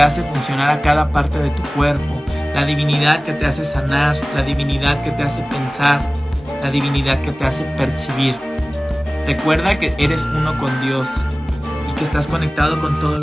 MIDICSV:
0, 0, Header, 1, 5, 480
1, 0, Start_track
1, 0, Key_signature, -2, "major"
1, 0, Tempo, 645161
1, 1693, Time_signature, 4, 2, 24, 8
1, 9797, End_track
2, 0, Start_track
2, 0, Title_t, "Flute"
2, 0, Program_c, 0, 73
2, 0, Note_on_c, 0, 77, 103
2, 222, Note_off_c, 0, 77, 0
2, 256, Note_on_c, 0, 79, 85
2, 471, Note_off_c, 0, 79, 0
2, 491, Note_on_c, 0, 77, 86
2, 708, Note_off_c, 0, 77, 0
2, 976, Note_on_c, 0, 74, 74
2, 1095, Note_off_c, 0, 74, 0
2, 1697, Note_on_c, 0, 75, 94
2, 2146, Note_off_c, 0, 75, 0
2, 2173, Note_on_c, 0, 77, 85
2, 2389, Note_off_c, 0, 77, 0
2, 2414, Note_on_c, 0, 75, 81
2, 2630, Note_off_c, 0, 75, 0
2, 2654, Note_on_c, 0, 74, 95
2, 2870, Note_off_c, 0, 74, 0
2, 2886, Note_on_c, 0, 75, 84
2, 3580, Note_off_c, 0, 75, 0
2, 3612, Note_on_c, 0, 77, 99
2, 4064, Note_off_c, 0, 77, 0
2, 4093, Note_on_c, 0, 79, 82
2, 4309, Note_off_c, 0, 79, 0
2, 4333, Note_on_c, 0, 77, 87
2, 4549, Note_off_c, 0, 77, 0
2, 4819, Note_on_c, 0, 74, 83
2, 4937, Note_off_c, 0, 74, 0
2, 5530, Note_on_c, 0, 75, 93
2, 5983, Note_off_c, 0, 75, 0
2, 6011, Note_on_c, 0, 77, 84
2, 6228, Note_off_c, 0, 77, 0
2, 6248, Note_on_c, 0, 75, 79
2, 6466, Note_off_c, 0, 75, 0
2, 6490, Note_on_c, 0, 74, 90
2, 6707, Note_off_c, 0, 74, 0
2, 6732, Note_on_c, 0, 75, 89
2, 7423, Note_off_c, 0, 75, 0
2, 7448, Note_on_c, 0, 89, 105
2, 7902, Note_off_c, 0, 89, 0
2, 7935, Note_on_c, 0, 91, 86
2, 8150, Note_off_c, 0, 91, 0
2, 8172, Note_on_c, 0, 89, 90
2, 8389, Note_off_c, 0, 89, 0
2, 8656, Note_on_c, 0, 86, 82
2, 8775, Note_off_c, 0, 86, 0
2, 9375, Note_on_c, 0, 87, 104
2, 9797, Note_off_c, 0, 87, 0
2, 9797, End_track
3, 0, Start_track
3, 0, Title_t, "String section"
3, 0, Program_c, 1, 48
3, 0, Note_on_c, 1, 46, 97
3, 2, Note_on_c, 1, 58, 89
3, 6, Note_on_c, 1, 60, 91
3, 9, Note_on_c, 1, 62, 90
3, 11, Note_on_c, 1, 69, 102
3, 452, Note_off_c, 1, 46, 0
3, 454, Note_off_c, 1, 58, 0
3, 456, Note_off_c, 1, 60, 0
3, 457, Note_off_c, 1, 62, 0
3, 458, Note_off_c, 1, 69, 0
3, 478, Note_on_c, 1, 46, 89
3, 481, Note_on_c, 1, 58, 89
3, 483, Note_on_c, 1, 60, 91
3, 486, Note_on_c, 1, 62, 79
3, 489, Note_on_c, 1, 69, 102
3, 827, Note_off_c, 1, 46, 0
3, 829, Note_off_c, 1, 58, 0
3, 830, Note_off_c, 1, 60, 0
3, 831, Note_off_c, 1, 62, 0
3, 833, Note_off_c, 1, 69, 0
3, 968, Note_on_c, 1, 46, 94
3, 972, Note_on_c, 1, 58, 85
3, 974, Note_on_c, 1, 60, 84
3, 977, Note_on_c, 1, 62, 84
3, 979, Note_on_c, 1, 69, 105
3, 1429, Note_off_c, 1, 58, 0
3, 1438, Note_on_c, 1, 58, 90
3, 1444, Note_on_c, 1, 63, 90
3, 1450, Note_on_c, 1, 67, 100
3, 1451, Note_off_c, 1, 46, 0
3, 1454, Note_off_c, 1, 60, 0
3, 1455, Note_off_c, 1, 62, 0
3, 1456, Note_off_c, 1, 69, 0
3, 1669, Note_off_c, 1, 58, 0
3, 1672, Note_off_c, 1, 63, 0
3, 1674, Note_off_c, 1, 67, 0
3, 1694, Note_on_c, 1, 58, 90
3, 1699, Note_on_c, 1, 63, 89
3, 1705, Note_on_c, 1, 67, 114
3, 1911, Note_off_c, 1, 58, 0
3, 1917, Note_off_c, 1, 63, 0
3, 1920, Note_on_c, 1, 58, 102
3, 1922, Note_off_c, 1, 67, 0
3, 1926, Note_on_c, 1, 63, 86
3, 1931, Note_on_c, 1, 67, 108
3, 2373, Note_off_c, 1, 58, 0
3, 2376, Note_off_c, 1, 63, 0
3, 2378, Note_off_c, 1, 67, 0
3, 2403, Note_on_c, 1, 58, 92
3, 2410, Note_on_c, 1, 63, 87
3, 2414, Note_on_c, 1, 67, 97
3, 2750, Note_off_c, 1, 58, 0
3, 2753, Note_off_c, 1, 63, 0
3, 2755, Note_off_c, 1, 67, 0
3, 2887, Note_on_c, 1, 58, 101
3, 2892, Note_on_c, 1, 63, 85
3, 2899, Note_on_c, 1, 67, 107
3, 3559, Note_off_c, 1, 58, 0
3, 3562, Note_off_c, 1, 63, 0
3, 3565, Note_off_c, 1, 67, 0
3, 3599, Note_on_c, 1, 46, 100
3, 3602, Note_on_c, 1, 58, 89
3, 3604, Note_on_c, 1, 60, 93
3, 3607, Note_on_c, 1, 62, 97
3, 3610, Note_on_c, 1, 69, 107
3, 3829, Note_off_c, 1, 46, 0
3, 3831, Note_off_c, 1, 58, 0
3, 3832, Note_off_c, 1, 60, 0
3, 3833, Note_off_c, 1, 62, 0
3, 3835, Note_off_c, 1, 69, 0
3, 3841, Note_on_c, 1, 46, 97
3, 3844, Note_on_c, 1, 58, 93
3, 3846, Note_on_c, 1, 60, 89
3, 3849, Note_on_c, 1, 62, 89
3, 3853, Note_on_c, 1, 69, 106
3, 4293, Note_off_c, 1, 46, 0
3, 4294, Note_off_c, 1, 58, 0
3, 4296, Note_off_c, 1, 60, 0
3, 4297, Note_off_c, 1, 62, 0
3, 4299, Note_off_c, 1, 69, 0
3, 4318, Note_on_c, 1, 46, 90
3, 4321, Note_on_c, 1, 58, 87
3, 4324, Note_on_c, 1, 60, 92
3, 4327, Note_on_c, 1, 62, 81
3, 4330, Note_on_c, 1, 69, 105
3, 4667, Note_off_c, 1, 46, 0
3, 4669, Note_off_c, 1, 58, 0
3, 4670, Note_off_c, 1, 60, 0
3, 4671, Note_off_c, 1, 62, 0
3, 4673, Note_off_c, 1, 69, 0
3, 4807, Note_on_c, 1, 46, 93
3, 4810, Note_on_c, 1, 58, 88
3, 4812, Note_on_c, 1, 60, 87
3, 4816, Note_on_c, 1, 62, 85
3, 4819, Note_on_c, 1, 69, 106
3, 5266, Note_off_c, 1, 58, 0
3, 5275, Note_on_c, 1, 58, 89
3, 5280, Note_on_c, 1, 63, 92
3, 5286, Note_on_c, 1, 67, 102
3, 5290, Note_off_c, 1, 46, 0
3, 5293, Note_off_c, 1, 60, 0
3, 5294, Note_off_c, 1, 62, 0
3, 5296, Note_off_c, 1, 69, 0
3, 5507, Note_off_c, 1, 58, 0
3, 5510, Note_off_c, 1, 63, 0
3, 5513, Note_off_c, 1, 67, 0
3, 5534, Note_on_c, 1, 58, 88
3, 5539, Note_on_c, 1, 63, 91
3, 5545, Note_on_c, 1, 67, 113
3, 5750, Note_off_c, 1, 58, 0
3, 5755, Note_off_c, 1, 63, 0
3, 5759, Note_on_c, 1, 58, 97
3, 5762, Note_off_c, 1, 67, 0
3, 5764, Note_on_c, 1, 63, 85
3, 5770, Note_on_c, 1, 67, 104
3, 6212, Note_off_c, 1, 58, 0
3, 6215, Note_off_c, 1, 63, 0
3, 6218, Note_off_c, 1, 67, 0
3, 6242, Note_on_c, 1, 58, 92
3, 6247, Note_on_c, 1, 63, 91
3, 6252, Note_on_c, 1, 67, 95
3, 6589, Note_off_c, 1, 58, 0
3, 6592, Note_off_c, 1, 63, 0
3, 6594, Note_off_c, 1, 67, 0
3, 6728, Note_on_c, 1, 58, 105
3, 6734, Note_on_c, 1, 63, 84
3, 6739, Note_on_c, 1, 67, 105
3, 7400, Note_off_c, 1, 58, 0
3, 7402, Note_off_c, 1, 63, 0
3, 7405, Note_off_c, 1, 67, 0
3, 7438, Note_on_c, 1, 46, 104
3, 7440, Note_on_c, 1, 58, 90
3, 7442, Note_on_c, 1, 60, 95
3, 7446, Note_on_c, 1, 62, 98
3, 7449, Note_on_c, 1, 69, 112
3, 7668, Note_off_c, 1, 46, 0
3, 7670, Note_off_c, 1, 58, 0
3, 7671, Note_off_c, 1, 60, 0
3, 7673, Note_off_c, 1, 62, 0
3, 7674, Note_off_c, 1, 69, 0
3, 7680, Note_on_c, 1, 46, 101
3, 7681, Note_on_c, 1, 58, 94
3, 7685, Note_on_c, 1, 60, 91
3, 7688, Note_on_c, 1, 62, 95
3, 7690, Note_on_c, 1, 69, 107
3, 8132, Note_off_c, 1, 46, 0
3, 8133, Note_off_c, 1, 58, 0
3, 8135, Note_off_c, 1, 60, 0
3, 8137, Note_off_c, 1, 62, 0
3, 8138, Note_off_c, 1, 69, 0
3, 8156, Note_on_c, 1, 46, 90
3, 8159, Note_on_c, 1, 58, 86
3, 8162, Note_on_c, 1, 60, 93
3, 8165, Note_on_c, 1, 62, 82
3, 8168, Note_on_c, 1, 69, 107
3, 8506, Note_off_c, 1, 46, 0
3, 8508, Note_off_c, 1, 58, 0
3, 8509, Note_off_c, 1, 60, 0
3, 8511, Note_off_c, 1, 62, 0
3, 8512, Note_off_c, 1, 69, 0
3, 8649, Note_on_c, 1, 46, 97
3, 8652, Note_on_c, 1, 58, 88
3, 8655, Note_on_c, 1, 60, 89
3, 8658, Note_on_c, 1, 62, 92
3, 8660, Note_on_c, 1, 69, 107
3, 9109, Note_off_c, 1, 58, 0
3, 9118, Note_on_c, 1, 58, 92
3, 9124, Note_on_c, 1, 63, 91
3, 9130, Note_on_c, 1, 67, 104
3, 9131, Note_off_c, 1, 46, 0
3, 9134, Note_off_c, 1, 60, 0
3, 9136, Note_off_c, 1, 62, 0
3, 9137, Note_off_c, 1, 69, 0
3, 9349, Note_off_c, 1, 58, 0
3, 9352, Note_off_c, 1, 63, 0
3, 9354, Note_off_c, 1, 67, 0
3, 9374, Note_on_c, 1, 58, 92
3, 9381, Note_on_c, 1, 63, 94
3, 9386, Note_on_c, 1, 67, 113
3, 9593, Note_off_c, 1, 58, 0
3, 9600, Note_off_c, 1, 63, 0
3, 9602, Note_on_c, 1, 58, 102
3, 9603, Note_off_c, 1, 67, 0
3, 9608, Note_on_c, 1, 63, 85
3, 9614, Note_on_c, 1, 67, 110
3, 9797, Note_off_c, 1, 58, 0
3, 9797, Note_off_c, 1, 63, 0
3, 9797, Note_off_c, 1, 67, 0
3, 9797, End_track
4, 0, Start_track
4, 0, Title_t, "Upright bass"
4, 0, Program_c, 2, 32
4, 0, Note_on_c, 2, 34, 99
4, 173, Note_off_c, 2, 34, 0
4, 629, Note_on_c, 2, 38, 92
4, 1185, Note_off_c, 2, 38, 0
4, 1459, Note_on_c, 2, 39, 96
4, 1567, Note_off_c, 2, 39, 0
4, 1695, Note_on_c, 2, 39, 103
4, 2092, Note_off_c, 2, 39, 0
4, 2550, Note_on_c, 2, 38, 86
4, 3105, Note_off_c, 2, 38, 0
4, 3616, Note_on_c, 2, 34, 102
4, 4013, Note_off_c, 2, 34, 0
4, 4470, Note_on_c, 2, 38, 90
4, 5025, Note_off_c, 2, 38, 0
4, 5298, Note_on_c, 2, 39, 98
4, 5407, Note_off_c, 2, 39, 0
4, 5536, Note_on_c, 2, 39, 104
4, 5932, Note_off_c, 2, 39, 0
4, 6390, Note_on_c, 2, 38, 83
4, 6945, Note_off_c, 2, 38, 0
4, 7457, Note_on_c, 2, 34, 106
4, 7853, Note_off_c, 2, 34, 0
4, 8310, Note_on_c, 2, 38, 96
4, 8865, Note_off_c, 2, 38, 0
4, 9139, Note_on_c, 2, 39, 97
4, 9247, Note_off_c, 2, 39, 0
4, 9376, Note_on_c, 2, 39, 107
4, 9773, Note_off_c, 2, 39, 0
4, 9797, End_track
5, 0, Start_track
5, 0, Title_t, "Drums"
5, 19, Note_on_c, 9, 42, 70
5, 93, Note_off_c, 9, 42, 0
5, 152, Note_on_c, 9, 42, 49
5, 227, Note_off_c, 9, 42, 0
5, 261, Note_on_c, 9, 38, 125
5, 266, Note_on_c, 9, 39, 100
5, 335, Note_off_c, 9, 38, 0
5, 341, Note_off_c, 9, 39, 0
5, 374, Note_on_c, 9, 42, 56
5, 448, Note_off_c, 9, 42, 0
5, 481, Note_on_c, 9, 42, 72
5, 556, Note_off_c, 9, 42, 0
5, 618, Note_on_c, 9, 42, 49
5, 627, Note_on_c, 9, 36, 84
5, 692, Note_off_c, 9, 42, 0
5, 701, Note_off_c, 9, 36, 0
5, 728, Note_on_c, 9, 42, 105
5, 803, Note_off_c, 9, 42, 0
5, 864, Note_on_c, 9, 42, 47
5, 867, Note_on_c, 9, 36, 91
5, 938, Note_off_c, 9, 42, 0
5, 941, Note_off_c, 9, 36, 0
5, 981, Note_on_c, 9, 42, 79
5, 1055, Note_off_c, 9, 42, 0
5, 1088, Note_on_c, 9, 42, 57
5, 1163, Note_off_c, 9, 42, 0
5, 1222, Note_on_c, 9, 38, 119
5, 1228, Note_on_c, 9, 39, 96
5, 1297, Note_off_c, 9, 38, 0
5, 1302, Note_off_c, 9, 39, 0
5, 1341, Note_on_c, 9, 42, 51
5, 1342, Note_on_c, 9, 36, 95
5, 1415, Note_off_c, 9, 42, 0
5, 1417, Note_off_c, 9, 36, 0
5, 1441, Note_on_c, 9, 42, 76
5, 1515, Note_off_c, 9, 42, 0
5, 1593, Note_on_c, 9, 42, 49
5, 1668, Note_off_c, 9, 42, 0
5, 1688, Note_on_c, 9, 42, 94
5, 1693, Note_on_c, 9, 36, 114
5, 1763, Note_off_c, 9, 42, 0
5, 1767, Note_off_c, 9, 36, 0
5, 1826, Note_on_c, 9, 42, 50
5, 1900, Note_off_c, 9, 42, 0
5, 1937, Note_on_c, 9, 42, 68
5, 2011, Note_off_c, 9, 42, 0
5, 2072, Note_on_c, 9, 42, 51
5, 2146, Note_off_c, 9, 42, 0
5, 2180, Note_on_c, 9, 38, 117
5, 2186, Note_on_c, 9, 39, 95
5, 2255, Note_off_c, 9, 38, 0
5, 2260, Note_off_c, 9, 39, 0
5, 2294, Note_on_c, 9, 42, 58
5, 2368, Note_off_c, 9, 42, 0
5, 2401, Note_on_c, 9, 42, 73
5, 2476, Note_off_c, 9, 42, 0
5, 2538, Note_on_c, 9, 42, 47
5, 2546, Note_on_c, 9, 36, 83
5, 2613, Note_off_c, 9, 42, 0
5, 2621, Note_off_c, 9, 36, 0
5, 2649, Note_on_c, 9, 42, 101
5, 2723, Note_off_c, 9, 42, 0
5, 2785, Note_on_c, 9, 42, 46
5, 2787, Note_on_c, 9, 36, 87
5, 2859, Note_off_c, 9, 42, 0
5, 2861, Note_off_c, 9, 36, 0
5, 2902, Note_on_c, 9, 42, 80
5, 2977, Note_off_c, 9, 42, 0
5, 3009, Note_on_c, 9, 42, 59
5, 3084, Note_off_c, 9, 42, 0
5, 3144, Note_on_c, 9, 38, 119
5, 3149, Note_on_c, 9, 39, 97
5, 3218, Note_off_c, 9, 38, 0
5, 3224, Note_off_c, 9, 39, 0
5, 3263, Note_on_c, 9, 36, 99
5, 3263, Note_on_c, 9, 42, 51
5, 3337, Note_off_c, 9, 36, 0
5, 3337, Note_off_c, 9, 42, 0
5, 3362, Note_on_c, 9, 42, 75
5, 3371, Note_on_c, 9, 36, 95
5, 3437, Note_off_c, 9, 42, 0
5, 3445, Note_off_c, 9, 36, 0
5, 3510, Note_on_c, 9, 36, 102
5, 3515, Note_on_c, 9, 42, 51
5, 3584, Note_off_c, 9, 36, 0
5, 3589, Note_off_c, 9, 42, 0
5, 3610, Note_on_c, 9, 42, 99
5, 3613, Note_on_c, 9, 36, 117
5, 3684, Note_off_c, 9, 42, 0
5, 3687, Note_off_c, 9, 36, 0
5, 3748, Note_on_c, 9, 42, 49
5, 3822, Note_off_c, 9, 42, 0
5, 3859, Note_on_c, 9, 42, 72
5, 3933, Note_off_c, 9, 42, 0
5, 3993, Note_on_c, 9, 42, 51
5, 4067, Note_off_c, 9, 42, 0
5, 4101, Note_on_c, 9, 38, 122
5, 4107, Note_on_c, 9, 39, 96
5, 4175, Note_off_c, 9, 38, 0
5, 4181, Note_off_c, 9, 39, 0
5, 4214, Note_on_c, 9, 42, 59
5, 4288, Note_off_c, 9, 42, 0
5, 4322, Note_on_c, 9, 42, 73
5, 4396, Note_off_c, 9, 42, 0
5, 4460, Note_on_c, 9, 42, 48
5, 4467, Note_on_c, 9, 36, 85
5, 4534, Note_off_c, 9, 42, 0
5, 4541, Note_off_c, 9, 36, 0
5, 4569, Note_on_c, 9, 42, 104
5, 4643, Note_off_c, 9, 42, 0
5, 4704, Note_on_c, 9, 42, 46
5, 4707, Note_on_c, 9, 36, 89
5, 4778, Note_off_c, 9, 42, 0
5, 4781, Note_off_c, 9, 36, 0
5, 4821, Note_on_c, 9, 42, 80
5, 4896, Note_off_c, 9, 42, 0
5, 4929, Note_on_c, 9, 42, 56
5, 5003, Note_off_c, 9, 42, 0
5, 5062, Note_on_c, 9, 38, 119
5, 5068, Note_on_c, 9, 39, 99
5, 5137, Note_off_c, 9, 38, 0
5, 5142, Note_off_c, 9, 39, 0
5, 5182, Note_on_c, 9, 36, 98
5, 5182, Note_on_c, 9, 42, 49
5, 5256, Note_off_c, 9, 42, 0
5, 5257, Note_off_c, 9, 36, 0
5, 5282, Note_on_c, 9, 42, 72
5, 5356, Note_off_c, 9, 42, 0
5, 5435, Note_on_c, 9, 42, 51
5, 5509, Note_off_c, 9, 42, 0
5, 5529, Note_on_c, 9, 42, 96
5, 5533, Note_on_c, 9, 36, 116
5, 5604, Note_off_c, 9, 42, 0
5, 5607, Note_off_c, 9, 36, 0
5, 5667, Note_on_c, 9, 42, 51
5, 5742, Note_off_c, 9, 42, 0
5, 5779, Note_on_c, 9, 42, 72
5, 5854, Note_off_c, 9, 42, 0
5, 5913, Note_on_c, 9, 42, 50
5, 5988, Note_off_c, 9, 42, 0
5, 6022, Note_on_c, 9, 38, 117
5, 6027, Note_on_c, 9, 39, 97
5, 6096, Note_off_c, 9, 38, 0
5, 6102, Note_off_c, 9, 39, 0
5, 6135, Note_on_c, 9, 42, 60
5, 6210, Note_off_c, 9, 42, 0
5, 6243, Note_on_c, 9, 42, 73
5, 6317, Note_off_c, 9, 42, 0
5, 6380, Note_on_c, 9, 42, 46
5, 6387, Note_on_c, 9, 36, 85
5, 6454, Note_off_c, 9, 42, 0
5, 6461, Note_off_c, 9, 36, 0
5, 6490, Note_on_c, 9, 42, 103
5, 6564, Note_off_c, 9, 42, 0
5, 6625, Note_on_c, 9, 42, 47
5, 6627, Note_on_c, 9, 36, 89
5, 6699, Note_off_c, 9, 42, 0
5, 6701, Note_off_c, 9, 36, 0
5, 6742, Note_on_c, 9, 42, 81
5, 6817, Note_off_c, 9, 42, 0
5, 6850, Note_on_c, 9, 42, 55
5, 6925, Note_off_c, 9, 42, 0
5, 6985, Note_on_c, 9, 38, 120
5, 6990, Note_on_c, 9, 39, 95
5, 7059, Note_off_c, 9, 38, 0
5, 7065, Note_off_c, 9, 39, 0
5, 7103, Note_on_c, 9, 36, 99
5, 7104, Note_on_c, 9, 42, 51
5, 7178, Note_off_c, 9, 36, 0
5, 7178, Note_off_c, 9, 42, 0
5, 7202, Note_on_c, 9, 42, 74
5, 7211, Note_on_c, 9, 36, 94
5, 7277, Note_off_c, 9, 42, 0
5, 7285, Note_off_c, 9, 36, 0
5, 7350, Note_on_c, 9, 36, 100
5, 7355, Note_on_c, 9, 42, 49
5, 7424, Note_off_c, 9, 36, 0
5, 7430, Note_off_c, 9, 42, 0
5, 7450, Note_on_c, 9, 42, 99
5, 7453, Note_on_c, 9, 36, 124
5, 7524, Note_off_c, 9, 42, 0
5, 7528, Note_off_c, 9, 36, 0
5, 7587, Note_on_c, 9, 42, 52
5, 7662, Note_off_c, 9, 42, 0
5, 7699, Note_on_c, 9, 42, 73
5, 7773, Note_off_c, 9, 42, 0
5, 7832, Note_on_c, 9, 42, 53
5, 7907, Note_off_c, 9, 42, 0
5, 7942, Note_on_c, 9, 38, 127
5, 7947, Note_on_c, 9, 39, 101
5, 8016, Note_off_c, 9, 38, 0
5, 8022, Note_off_c, 9, 39, 0
5, 8054, Note_on_c, 9, 42, 59
5, 8129, Note_off_c, 9, 42, 0
5, 8162, Note_on_c, 9, 42, 76
5, 8236, Note_off_c, 9, 42, 0
5, 8300, Note_on_c, 9, 42, 50
5, 8307, Note_on_c, 9, 36, 92
5, 8374, Note_off_c, 9, 42, 0
5, 8381, Note_off_c, 9, 36, 0
5, 8409, Note_on_c, 9, 42, 107
5, 8483, Note_off_c, 9, 42, 0
5, 8545, Note_on_c, 9, 42, 48
5, 8547, Note_on_c, 9, 36, 91
5, 8619, Note_off_c, 9, 42, 0
5, 8622, Note_off_c, 9, 36, 0
5, 8662, Note_on_c, 9, 42, 83
5, 8736, Note_off_c, 9, 42, 0
5, 8770, Note_on_c, 9, 42, 60
5, 8844, Note_off_c, 9, 42, 0
5, 8904, Note_on_c, 9, 38, 121
5, 8909, Note_on_c, 9, 39, 95
5, 8978, Note_off_c, 9, 38, 0
5, 8984, Note_off_c, 9, 39, 0
5, 9023, Note_on_c, 9, 36, 101
5, 9023, Note_on_c, 9, 42, 52
5, 9097, Note_off_c, 9, 36, 0
5, 9097, Note_off_c, 9, 42, 0
5, 9122, Note_on_c, 9, 42, 76
5, 9196, Note_off_c, 9, 42, 0
5, 9275, Note_on_c, 9, 42, 52
5, 9349, Note_off_c, 9, 42, 0
5, 9369, Note_on_c, 9, 42, 96
5, 9373, Note_on_c, 9, 36, 121
5, 9444, Note_off_c, 9, 42, 0
5, 9447, Note_off_c, 9, 36, 0
5, 9507, Note_on_c, 9, 42, 51
5, 9581, Note_off_c, 9, 42, 0
5, 9617, Note_on_c, 9, 42, 73
5, 9692, Note_off_c, 9, 42, 0
5, 9752, Note_on_c, 9, 42, 50
5, 9797, Note_off_c, 9, 42, 0
5, 9797, End_track
0, 0, End_of_file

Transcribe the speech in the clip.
hace funcionar a cada parte de tu cuerpo, la divinidad que te hace sanar, la divinidad que te hace pensar, la divinidad que te hace percibir. Recuerda que eres uno con Dios y que estás conectado con todos